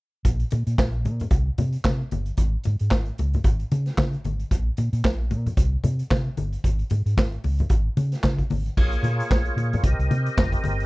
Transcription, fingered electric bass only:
0.25 A#1
0.53 A#2
0.67 A#2
0.78 A#1
1.05 A#2
1.31 C2
1.59 C3
1.85 C3
2.12 G1
2.38 G#1
2.66 G#2
2.81 G#2
2.92 G#1
3.19 C#2
3.45 G#1
3.72 C#3
3.98 C#3
4.24 G#1
4.51 A#1
4.78 A#2
4.93 A#2
5.05 A#1
5.31 A#2
5.58 C2
5.84 C3
6.11 C3
6.38 G1
6.64 G#1
6.91 G#2
7.06 G#2
7.18 G#1
7.44 C#2
7.70 G#1
7.97 C#3
8.24 C#3
8.50 G#1
8.78 A#1
9.03 A#2
9.31 A#1
9.56 A#2
9.84 C2
9.99 C2
10.11 C3
10.38 F1
10.65 G1

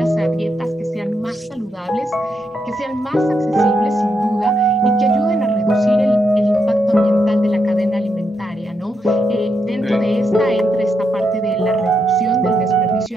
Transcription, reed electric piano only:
Already playing: E3 E4 F#4 G#4 D#5
1.89 B4 G#5
2.12 E5 C#6
2.55 D#5 B5
2.73 B5
3.13 D#3 D#4 G4 B4 C#5 F#5
3.56 G#3 G#4 A#4 D#5 F#5
3.64 B4
4.82 G#3 G#4 B4 F#5
5.67 G#3 G#4 B4 D#5 F#5
6.93 G#3 G#4 B4 C#5 D#5 E5
9.05 G#3 G#4 B4 C#5 D#5 E5
9.89 G#3 G#4 B4 C#5 D#5 E5
10.31 F#3 F#4 G#4 A4 E5
11.58 F#3 F#4 G#4 A4 D#5
11.69 E5
12.42 F#3 F#4 G#4 A4 E5

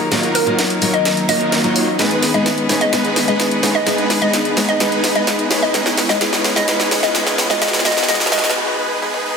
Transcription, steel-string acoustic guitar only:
0.11 F#3 D#4 A#4 F5
0.46 F#3 D#4 F4 A#4
0.81 F#3 D#4 F4 A#4
1.28 F#3 D#4 A#4 F5
1.63 F#3 D#4 F4 D#5
1.99 G#3 B3 D#4 B4
2.34 G#3 B3 D#4 B4
2.69 G#3 B3 D#4 B4
2.92 G#3 B3 D#4 B4
3.27 G#3 B3 D#4 B4
3.62 G#3 B3 D#4 B4
3.86 G#3 B3 D#4 B4
4.21 G#3 B3 D#4 B4
4.56 G#3 B3 D#4 B4
4.80 G#3 B3 D#4 B4
5.15 G#3 B3 D#4 B4
5.50 G#3 B3 D#4 B4
5.73 G#3 B3 D#4 B4
6.09 G#3 B3 D#4 B4
6.20 G#3 B3 D#4 B4
6.55 G#3 B3 D#4 B4
6.67 G#3 B3 D#4 B4
7.02 G#3 B3 D#4 B4
7.14 G#3 B3 D#4 B4
7.49 G#3 B3 D#4 B4
7.61 G#3 B3 D#4 B4
7.84 G#3 B3 D#4 B4
8.08 G#3 B3 D#4 B4
8.31 G#3 B3 D#4 B4

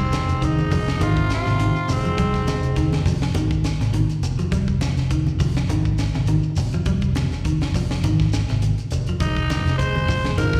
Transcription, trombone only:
Already playing: G#2
0.46 G#2
1.05 C3
1.34 C3
1.93 G#2
9.22 G#2
9.81 G#3
10.40 F3

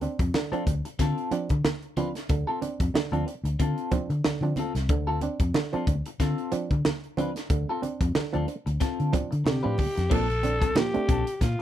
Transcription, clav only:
0.01 C4 D4
0.34 D3
0.52 F3 C4 D4
0.67 C4 D4
1.31 F3 C4 D4
1.97 F3 C4 D4
2.30 D3
2.61 C4 D4
2.94 D3
3.13 F3 C4 D4
3.27 C4 D4
3.91 F3 C4 D4
4.25 D3
4.42 F3 C4 D4
4.57 C4 D4
4.90 D3
5.22 C4 D4
5.55 D3
5.73 F3 C4 D4
5.87 C4 D4
6.52 F3 C4 D4
7.17 F3 C4 D4
7.50 D3
7.82 C4 D4
8.15 D3
8.33 F3 C4 D4
8.48 C4 D4
9.13 F3 C4 D4
9.46 D3
9.63 F3 C4 D4
9.78 C4 D4
10.11 A#2 F3
10.43 C4 D4
10.76 A#2 F3
10.94 A3 C4 D4
11.09 C4 D4

